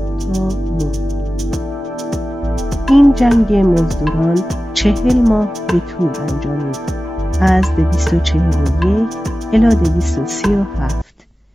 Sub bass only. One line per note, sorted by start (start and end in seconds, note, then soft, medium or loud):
0.00 1.50 G1 medium
2.42 2.56 A1 loud
2.58 2.99 E1 medium
3.02 4.18 E1 loud
4.80 4.94 A1 loud
4.96 5.36 E1 medium
7.17 7.31 G1 loud
7.33 7.74 D2 medium
7.77 8.93 D2 loud
9.55 9.69 G1 loud
9.71 10.12 D2 medium
10.44 10.58 G1 medium
10.74 11.02 A1 loud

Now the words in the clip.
تا مرد. این جنگ مزدوران چهل ماه به طول انجامید. از دویست و چهل و یک الا دویست و سی و هفت